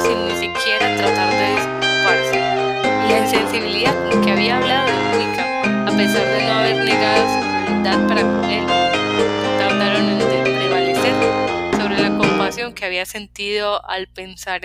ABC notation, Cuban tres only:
X:1
M:4/4
L:1/8
Q:1/4=118
K:Ablyd
V:1 name="Cuban tres"
c F c A2 C E2 | C G2 C2 A2 c- | c F c A2 C E2 | C G2 C2 A2 c- |
c F c A2 C E2 | C G2 C2 A2 e | [EBe] z6 z |]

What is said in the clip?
sin ni siquiera tratar de disculparse, y la insensibilidad con que había hablado de Wickham, a pesar de no haber negado su crueldad para con él, no tardaron en prevalecer sobre la compasión que había sentido al pensar